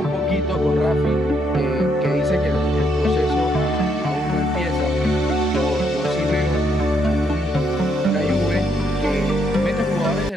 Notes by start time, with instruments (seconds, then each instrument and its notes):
0.05 analog synth bass D2, synth arpeggio sound D3, string machine D3 A3 F#4 A4, synth texture F#4 D6, soft synth lead D5
0.30 synth arpeggio sound F#3
0.55 synth arpeggio sound D3, soft synth lead A4
0.80 synth arpeggio sound D3
1.05 synth arpeggio sound A3, soft synth lead C5
1.30 synth arpeggio sound D4, soft synth lead D5
1.55 synth arpeggio sound D3, soft synth lead C5
1.80 synth arpeggio sound F#3
2.05 synth arpeggio sound D3, soft synth lead D5
2.30 synth arpeggio sound F#3
2.55 synth arpeggio sound D3, soft synth lead A4
2.80 synth arpeggio sound D3
3.05 synth arpeggio sound A3, soft synth lead F#5
3.30 synth arpeggio sound D4
3.54 synth arpeggio sound D3, soft synth lead D#5
3.80 synth arpeggio sound F#3
4.04 synth arpeggio sound D3, soft synth lead F#5
4.30 synth arpeggio sound F#3
4.54 synth arpeggio sound D3, soft synth lead C5
4.80 synth arpeggio sound D3
5.04 synth arpeggio sound A3, soft synth lead D5
5.30 synth arpeggio sound D4, soft synth lead F#5
5.55 synth arpeggio sound D3, soft synth lead C5
5.80 synth arpeggio sound F#3
6.05 analog synth bass D2, synth arpeggio sound D3, soft synth lead D5
6.30 synth arpeggio sound F#3
6.55 synth arpeggio sound D3, soft synth lead D#5
6.80 synth arpeggio sound D3, soft synth lead D5
7.05 synth arpeggio sound A3
7.30 synth arpeggio sound D4
7.55 synth arpeggio sound D3, soft synth lead C5
7.80 synth arpeggio sound F#3
8.04 analog synth bass G1, string machine D3 G3 A#3 A5, synth arpeggio sound G3, soft synth lead D5
8.30 synth arpeggio sound C4
8.54 synth arpeggio sound G3, soft synth lead D5
8.80 synth arpeggio sound G3
9.04 synth arpeggio sound D4, soft synth lead C5
9.29 synth arpeggio sound G4, soft synth lead A#4
9.54 synth arpeggio sound G3, soft synth lead C5
9.79 synth arpeggio sound A#3
10.04 analog synth bass G1, synth arpeggio sound G3, soft synth lead D5